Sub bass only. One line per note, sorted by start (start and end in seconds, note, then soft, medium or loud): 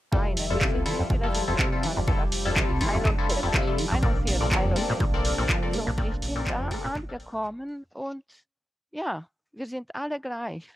0.37 0.69 F1 medium
0.75 0.83 C2 medium
1.10 1.42 F1 medium
1.48 1.56 F1 medium
1.97 2.27 F1 medium
2.32 2.64 F1 loud
2.70 2.78 C2 medium
3.05 3.37 F1 medium
3.43 3.51 F1 medium
3.92 4.22 A#1 medium
4.27 4.59 A#1 loud
4.65 4.73 F2 medium
5.00 5.32 A#1 loud
5.38 5.46 A#1 medium
5.87 6.18 A#1 medium
6.22 6.54 A#1 medium
6.60 6.68 F2 medium
6.95 7.27 A#1 loud
7.33 7.64 A#1 loud
7.82 7.90 F2 medium